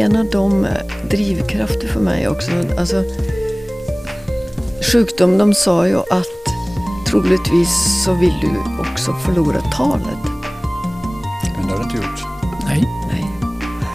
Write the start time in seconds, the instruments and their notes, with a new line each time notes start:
0.01 closed hi-hat
0.06 closed hi-hat
0.11 808-style bass A#1, synth keys A#4, kick, closed hi-hat
0.31 closed hi-hat
0.51 synth keys C5, closed hi-hat
0.71 808-style bass A#1, synth keys D5, kick, closed hi-hat
0.90 clap, closed hi-hat
1.10 808-style bass A#1, synth keys C5, kick, closed hi-hat
1.30 808-style bass D2, closed hi-hat
1.35 closed hi-hat
1.40 808-style bass A#2, kick, closed hi-hat
1.45 closed hi-hat
1.50 808-style bass A#1, closed hi-hat
1.70 808-style bass C2, synth keys A#4, kick, closed hi-hat
1.90 808-style bass C2, kick, closed hi-hat
2.09 synth keys C5, closed hi-hat
2.29 synth keys D5, closed hi-hat
2.39 808-style bass C3
2.49 clap, closed hi-hat
2.69 808-style bass C2, synth keys C5, kick, closed hi-hat
2.89 synth keys A#4, closed hi-hat
3.09 closed hi-hat, open hi-hat
3.14 closed hi-hat
3.19 808-style bass C2, kick, closed hi-hat
3.24 closed hi-hat
3.29 808-style bass D1, synth keys A4, kick, closed hi-hat, swell
3.49 closed hi-hat
3.68 synth keys C5, closed hi-hat
3.88 808-style bass D1, synth keys D5, kick, closed hi-hat
4.08 clap, closed hi-hat
4.28 808-style bass D1, synth keys C5, kick, closed hi-hat
4.48 closed hi-hat
4.53 closed hi-hat
4.58 808-style bass D2, kick, closed hi-hat
4.63 closed hi-hat
4.68 808-style bass D1, closed hi-hat
4.88 synth keys A#4, kick, snare
5.28 synth keys C5
5.47 synth keys D5
5.87 synth keys C5
6.07 synth keys A#4
6.46 808-style bass A#1, synth pluck A#2, brass ensemble A#3 G4 D5, synth keys A#5, kick, closed hi-hat, crash
6.67 synth pluck F3, closed hi-hat
6.77 808-style bass A#1, kick
6.86 synth pluck G3, synth keys C6, closed hi-hat
7.06 808-style bass A#1, synth pluck A#3, synth keys D6, kick, closed hi-hat
7.26 synth pluck D4, flute C6, clap, closed hi-hat
7.46 808-style bass A#1, flute A#5, synth keys C6, kick, closed hi-hat
7.66 synth pluck F3, closed hi-hat
7.76 808-style bass D2
7.86 808-style bass C2, synth pluck G3, closed hi-hat
8.06 synth pluck C3, brass ensemble C4 A#4 D#5, flute A5, synth keys A#5, closed hi-hat
8.26 808-style bass C2, synth pluck D#3, kick, closed hi-hat
8.45 synth pluck G3, flute G5, synth keys C6, closed hi-hat
8.65 synth pluck A#3, synth keys D6, closed hi-hat
8.85 synth pluck C4, clap, closed hi-hat
8.95 808-style bass C3
9.05 synth keys C6, closed hi-hat
9.25 808-style bass C2, synth pluck D#3, synth keys A#5, kick, closed hi-hat
9.45 synth pluck G3, closed hi-hat, open hi-hat
9.50 closed hi-hat
9.55 cross-stick, closed hi-hat
9.60 closed hi-hat
9.65 808-style bass D1, synth pluck D3, brass ensemble D4 A4 F5, synth keys A5, kick, closed hi-hat
9.85 synth pluck F3, closed hi-hat
9.95 808-style bass D1, kick
10.04 synth pluck A3, synth keys C6, closed hi-hat
10.24 808-style bass D1, synth pluck D4, synth keys D6, kick, closed hi-hat
10.44 synth pluck D5, flute D6, clap, closed hi-hat
10.64 808-style bass D1, synth keys C6, flute C6, kick, closed hi-hat
10.84 synth pluck F3, closed hi-hat
11.04 808-style bass G1, synth pluck A3, closed hi-hat
11.23 synth pluck G2, brass ensemble A#3 G4, synth keys A#5, flute A#5, closed hi-hat
11.43 808-style bass G1, synth pluck F3, kick, closed hi-hat
11.63 synth pluck G3, flute F5, synth keys C6, closed hi-hat
11.70 closed hi-hat
11.77 closed hi-hat
11.83 synth pluck A#3, synth keys D6, closed hi-hat
11.90 closed hi-hat
11.96 closed hi-hat
12.03 synth pluck D4, clap, closed hi-hat
12.23 synth keys C6, closed hi-hat
12.42 808-style bass G1, synth pluck F3, synth keys A#5, kick, closed hi-hat
12.53 cross-stick
12.63 synth pluck G3, closed hi-hat, open hi-hat
12.69 808-style bass G2, closed hi-hat
12.76 closed hi-hat
12.82 808-style bass A#1, synth pluck A#2, brass ensemble D5, synth keys A#5, kick, closed hi-hat
13.02 synth pluck F3, closed hi-hat
13.12 808-style bass A#1, kick
13.22 synth pluck G3, synth keys C6, closed hi-hat
13.42 808-style bass A#1, synth pluck A#3, synth keys D6, kick, closed hi-hat
13.62 synth pluck D4, flute C6, clap, closed hi-hat
13.82 808-style bass A#1, flute A#5, synth keys C6, kick, closed hi-hat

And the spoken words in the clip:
är en av de drivkrafter för mig också. Alltså, sjukdom, de sa ju att troligtvis så vill du också förlora talet. Men det har du inte gjort. Nej. Nej.